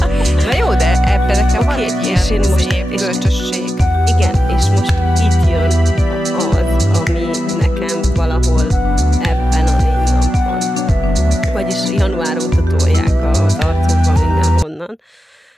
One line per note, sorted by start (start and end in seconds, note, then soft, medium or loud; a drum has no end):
0.00 0.27 F#1 medium
0.00 3.80 B2 medium
0.00 0.76 F#3 medium
0.00 0.76 B3 medium
0.00 14.62 B3 medium
0.00 0.77 D4 medium
0.00 3.80 F#4 medium
0.00 0.11 B4 loud
0.00 0.78 B4 medium
0.00 0.54 D5 loud
0.00 1.11 E5 medium
0.00 1.19 B5 medium
0.13 0.24 D4 medium
0.21 4.50 D5 medium
0.25 0.43 D2 loud
0.25 0.39 F#4 medium
0.25 shaker medium
0.40 0.47 B3 medium
0.40 shaker soft
0.52 1.54 B1 medium
0.52 0.66 B4 loud
0.52 1.63 F#5 loud
0.52 finger snap medium
0.52 kick loud
0.52 shaker soft
0.68 0.79 B3 medium
0.77 1.99 F#3 medium
0.77 2.00 B3 medium
0.77 0.93 B3 medium
0.77 2.00 D4 medium
0.77 shaker medium
0.82 2.01 F#4 medium
0.95 1.06 B3 medium
0.95 shaker soft
1.07 1.20 B4 loud
1.07 kick loud
1.07 shaker soft
1.22 1.33 F#4 loud
1.34 1.43 B3 medium
1.34 shaker medium
1.49 1.61 F#4 medium
1.49 shaker soft
1.61 1.75 B3 loud
1.61 2.18 E5 loud
1.61 kick loud
1.61 shaker soft
1.76 1.87 F#4 medium
1.89 2.02 B3 medium
1.89 shaker medium
2.01 3.08 F#3 medium
2.01 3.09 B3 medium
2.01 2.15 D4 loud
2.01 3.09 D4 medium
2.01 shaker soft
2.06 3.10 D5 loud
2.16 2.45 F#1 medium
2.16 2.29 B4 loud
2.16 3.52 D5 medium
2.16 kick loud
2.16 shaker soft
2.31 2.42 D4 medium
2.43 2.61 D2 loud
2.43 2.57 F#4 medium
2.43 shaker medium
2.58 2.65 B3 medium
2.58 shaker soft
2.70 2.84 B4 medium
2.70 finger snap medium
2.70 kick loud
2.70 shaker soft
2.85 2.97 B3 medium
2.98 3.11 B3 medium
2.98 shaker medium
3.11 3.77 F#3 medium
3.11 3.78 B3 medium
3.11 3.24 B3 medium
3.11 3.79 D4 medium
3.11 3.79 B4 medium
3.11 shaker soft
3.25 3.38 B4 loud
3.25 kick loud
3.25 shaker soft
3.40 3.51 F#4 loud
3.52 3.61 B3 medium
3.52 shaker medium
3.67 3.79 F#4 medium
3.67 shaker soft
3.79 4.27 E2 loud
3.79 8.16 E3 medium
3.79 3.93 B3 loud
3.79 4.30 F#5 loud
3.79 kick loud
3.79 shaker soft
3.95 4.06 G4 loud
4.07 4.20 B3 medium
4.07 shaker medium
4.20 5.12 G3 medium
4.20 5.13 B3 medium
4.20 4.33 E4 loud
4.20 5.13 E4 medium
4.20 shaker soft
4.24 5.14 B4 medium
4.30 4.63 B1 medium
4.30 4.47 B4 loud
4.30 4.90 G5 loud
4.30 9.07 B5 medium
4.30 kick loud
4.35 shaker soft
4.43 8.16 G4 medium
4.49 4.60 E4 medium
4.62 4.80 G2 loud
4.62 4.75 G4 medium
4.62 shaker medium
4.76 4.83 B3 medium
4.76 shaker soft
4.89 5.90 E2 medium
4.89 5.02 B4 loud
4.89 5.45 F#5 loud
4.89 finger snap medium
4.89 kick loud
4.89 shaker soft
5.03 5.14 B3 medium
5.14 6.35 G3 medium
5.14 5.29 B3 medium
5.14 6.36 B3 medium
5.14 6.37 E4 medium
5.14 shaker medium
5.18 6.37 G4 medium
5.30 5.42 B3 medium
5.30 shaker soft
5.38 9.62 E5 medium
5.43 5.56 B4 medium
5.43 5.99 E5 loud
5.43 kick loud
5.43 shaker soft
5.58 5.69 G4 loud
5.70 5.79 B3 medium
5.70 shaker medium
5.85 5.97 G4 medium
5.85 shaker soft
5.98 6.11 B3 loud
5.98 6.52 D5 loud
5.98 kick loud
5.98 shaker soft
6.12 6.24 G4 medium
6.25 6.39 B3 medium
6.25 shaker medium
6.38 7.44 G3 loud
6.38 7.45 B3 medium
6.38 6.51 E4 loud
6.38 7.46 E4 medium
6.38 7.46 C#5 loud
6.38 shaker soft
6.52 6.81 B1 medium
6.52 6.66 B4 loud
6.52 7.03 E5 medium
6.52 kick loud
6.52 shaker soft
6.67 6.78 E4 medium
6.79 6.98 G2 loud
6.79 6.93 G4 medium
6.79 shaker medium
6.94 7.01 B3 medium
6.94 shaker soft
7.07 7.20 B4 loud
7.07 finger snap medium
7.07 kick loud
7.07 shaker soft
7.22 7.33 B3 medium
7.34 7.48 B3 medium
7.34 shaker medium
7.47 8.13 G3 medium
7.47 8.14 B3 medium
7.47 7.61 B3 medium
7.47 8.15 E4 medium
7.47 8.15 B4 medium
7.47 shaker soft
7.61 7.75 B4 medium
7.61 kick loud
7.61 shaker soft
7.76 7.87 G4 loud
7.89 7.97 B3 medium
7.89 shaker medium
8.04 8.11 B1 medium
8.04 8.15 G4 medium
8.04 shaker soft
8.16 8.63 B1 loud
8.16 12.53 B2 medium
8.16 8.29 B3 loud
8.16 kick loud
8.16 shaker soft
8.31 8.42 F#4 loud
8.43 8.57 B3 medium
8.43 shaker medium
8.49 12.52 F#3 medium
8.56 9.48 F#3 medium
8.56 9.49 B3 medium
8.56 8.69 D4 loud
8.56 9.50 D4 medium
8.56 9.50 B4 loud
8.56 shaker soft
8.68 8.99 F#1 loud
8.68 14.28 D4 medium
8.68 8.84 B4 loud
8.68 9.22 F#5 loud
8.68 kick loud
8.68 shaker soft
8.85 8.97 D4 medium
8.98 9.16 D2 loud
8.98 9.11 F#4 medium
8.98 shaker medium
9.13 9.20 B3 medium
9.13 shaker soft
9.25 10.27 B1 medium
9.25 9.38 B4 medium
9.25 10.36 G5 loud
9.25 finger snap medium
9.25 kick loud
9.25 shaker soft
9.40 9.51 B3 medium
9.50 10.72 F#3 medium
9.50 10.72 B3 medium
9.50 9.66 B3 medium
9.50 10.73 D4 medium
9.50 shaker medium
9.67 9.79 B3 medium
9.67 shaker soft
9.79 9.93 B4 medium
9.79 kick loud
9.79 shaker soft
9.94 10.06 F#4 medium
10.07 10.15 B3 medium
10.07 shaker medium
10.22 10.34 F#4 medium
10.22 shaker soft
10.34 10.48 B3 loud
10.34 10.90 F#5 loud
10.34 kick loud
10.34 shaker soft
10.49 10.60 F#4 loud
10.62 10.75 B3 medium
10.62 shaker medium
10.74 11.81 F#3 medium
10.74 11.81 B3 medium
10.74 10.88 D4 loud
10.74 11.82 D4 medium
10.74 11.83 C#5 medium
10.74 shaker soft
10.88 11.17 F#1 loud
10.88 11.02 B4 loud
10.88 12.25 E5 loud
10.88 kick loud
10.88 shaker soft
11.04 11.15 D4 loud
11.16 11.34 D2 loud
11.16 11.29 F#4 medium
11.16 shaker medium
11.31 11.38 B3 medium
11.31 shaker soft
11.43 11.57 B4 loud
11.43 finger snap medium
11.43 kick loud
11.43 shaker soft
11.58 11.69 B3 medium
11.71 11.84 B3 medium
11.71 shaker medium
11.83 12.50 F#3 medium
11.83 12.51 B3 medium
11.83 11.97 B3 medium
11.83 12.51 D4 medium
11.83 shaker soft
11.87 12.52 B4 medium
11.98 12.11 B4 medium
11.98 kick loud
11.98 shaker soft
12.13 12.24 F#4 medium
12.25 12.34 B3 medium
12.25 shaker medium
12.40 12.52 F#4 medium
12.40 shaker soft
12.52 13.00 E2 loud
12.52 14.62 E3 medium
12.52 12.66 B3 loud
12.52 kick medium
12.52 shaker soft
12.64 14.62 G4 medium
12.64 12.78 G4 loud
12.79 12.93 B3 medium
12.79 shaker medium
12.85 14.62 B4 medium
12.93 13.85 G3 medium
12.93 13.86 B3 medium
12.93 13.06 E4 loud
12.93 13.86 E4 medium
12.93 shaker soft
12.97 13.87 B4 medium
13.07 13.36 B1 medium
13.07 13.20 B4 loud
13.07 13.64 E5 medium
13.07 kick loud
13.07 shaker soft
13.22 13.33 E4 medium
13.34 13.52 G2 loud
13.34 13.47 G4 medium
13.34 shaker medium
13.49 13.56 B3 medium
13.49 shaker soft
13.61 14.62 E2 medium
13.61 13.75 B4 loud
13.61 14.62 E5 medium
13.61 14.18 G5 loud
13.61 finger snap medium
13.61 kick loud
13.61 shaker soft
13.76 13.87 B3 medium
13.87 14.62 G3 medium
13.87 14.62 B3 medium
13.87 14.02 B3 medium
13.87 14.62 E4 medium
13.87 14.62 G4 medium
13.87 shaker medium
14.03 14.15 B3 medium
14.03 shaker soft
14.16 14.29 B4 loud
14.16 14.62 A#5 loud
14.16 kick medium
14.16 shaker soft
14.30 14.42 G4 loud
14.43 14.52 B3 medium
14.43 shaker medium
14.58 14.62 G4 medium
14.58 shaker soft